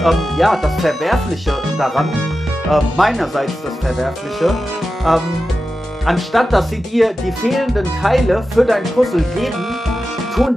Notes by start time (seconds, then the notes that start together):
Already playing: F#4 G#4 A#4 D#5
0.11 F#3 F#4 G#4 C#5, kick, closed hi-hat
0.29 D#2, muted clean electric guitar stroke, closed hi-hat
0.45 G#3 F#4, muted hollow-body jazz guitar stroke, closed hi-hat
0.63 D#2 F#4 G#4 C#5, kick, closed hi-hat
0.78 C#5, muted hollow-body jazz guitar stroke, snare, closed hi-hat
1.03 A4
1.12 F#2 F#3 F#4 G#4 C#5, kick, open hi-hat
1.30 muted hollow-body jazz guitar stroke, closed hi-hat
1.46 G#4, muted hollow-body jazz guitar stroke, kick, snare
1.64 D#3 G#3 G#4 A#4 C#5, muted hollow-body jazz guitar stroke, snare
1.70 C#5
1.80 muted clean electric guitar stroke
1.91 A#4
1.97 D#3 A#3 F#4 G#4 C#5, high tom
2.13 D#3 G#3 G#4 A#4 C#5, muted hollow-body jazz guitar stroke, mid tom
2.31 D#2, muted clean electric guitar stroke, muted hollow-body jazz guitar stroke
2.47 G#4 A#4 C#5, floor tom
2.65 A1 F#3 F#4 G#4 D#5, floor tom
2.81 G#1 B3 F#4 A#4, kick, crash
2.99 closed hi-hat
3.14 D#3, muted hollow-body jazz guitar stroke, closed hi-hat
3.32 B3 F#4 A#4, closed hi-hat
3.48 muted hollow-body jazz guitar stroke, snare, closed hi-hat
3.66 B3 F#4 B4, muted fingered electric bass stroke, closed hi-hat
3.81 D#2 F#3, muted hollow-body jazz guitar stroke, kick, open hi-hat
4.00 muted hollow-body jazz guitar stroke, closed hi-hat
4.16 G#3, muted hollow-body jazz guitar stroke, closed hi-hat
4.33 muted fingered electric bass stroke, muted hollow-body jazz guitar stroke, snare, closed hi-hat
4.49 B1 B3 F#4 A#4, kick, closed hi-hat
4.66 D#4 F#4 B4, muted hollow-body jazz guitar stroke, snare, closed hi-hat
4.82 F#3 B3 F#4 A#4, muted fingered electric bass stroke, snare, closed hi-hat
5.00 B1, kick, closed hi-hat
5.16 F#3 D#4 F#4 B4, muted hollow-body jazz guitar stroke, closed hi-hat
5.33 A1, muted hollow-body jazz guitar stroke, closed hi-hat
5.49 G#1 D#3 B3 F#4 A#4, kick, closed hi-hat
5.68 closed hi-hat
5.83 muted hollow-body jazz guitar stroke, closed hi-hat
6.01 B3 F#4 A#4, kick, closed hi-hat
6.17 muted hollow-body jazz guitar stroke, snare, closed hi-hat
6.34 B3 F#4 B4, muted fingered electric bass stroke, closed hi-hat
6.50 D#2, muted hollow-body jazz guitar stroke, kick, open hi-hat
6.69 muted hollow-body jazz guitar stroke, closed hi-hat
6.84 muted hollow-body jazz guitar stroke, closed hi-hat
7.02 muted fingered electric bass stroke, muted hollow-body jazz guitar stroke, snare, closed hi-hat
7.17 B1 B3 F#4 A#4, closed hi-hat
7.35 D#4 F#4 B4, muted hollow-body jazz guitar stroke, snare, closed hi-hat
7.51 A#3 F4 A4, snare, closed hi-hat
7.65 B3 F#4 A#4
7.69 C#2, kick, closed hi-hat
7.84 D#2 D#4 F#4 B4, muted hollow-body jazz guitar stroke, closed hi-hat
8.02 D2, muted hollow-body jazz guitar stroke, closed hi-hat
8.18 C#2 F3 B3 F4 A#4, kick, closed hi-hat
8.52 D#3 G#3, muted hollow-body jazz guitar stroke, closed hi-hat
8.69 B3 F4 A#4, muted clean electric guitar stroke, closed hi-hat
8.85 A#3, snare, closed hi-hat
9.03 B3 F4 B4, muted fingered electric bass stroke, muted clean electric guitar stroke, closed hi-hat
9.19 G#1 F3, muted hollow-body jazz guitar stroke, kick, open hi-hat
9.36 G#3 A#3, muted hollow-body jazz guitar stroke, closed hi-hat
9.52 G#3 A#3, muted hollow-body jazz guitar stroke, closed hi-hat
9.69 muted fingered electric bass stroke, muted hollow-body jazz guitar stroke, snare
9.85 B1 B3 F4 A#4, muted clean electric guitar stroke, kick, closed hi-hat
10.03 A#3 D#4 F4 A#4, muted hollow-body jazz guitar stroke, snare, closed hi-hat
10.18 G#3 A#3 F4 A#4, muted fingered electric bass stroke, snare, closed hi-hat
10.37 B1, kick, closed hi-hat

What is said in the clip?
ähm, ja, das Verwerfliche daran, ähm, meinerseits das Verwerfliche, ähm, anstatt dass sie dir die fehlenden Teile für dein Puzzle geben, tun